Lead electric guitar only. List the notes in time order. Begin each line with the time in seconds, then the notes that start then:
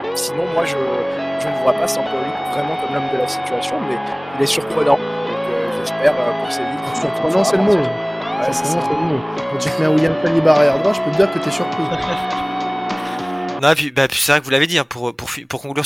0.04 B4
0.61 C#5
1.18 E5
2.07 F#5
4.71 B4
5.27 C#5
5.74 B4
5.87 E5
6.45 F#5
7.03 E5
7.34 E5
8.22 G#5
9.38 C#5
9.98 D5
10.56 E5
11.45 F#5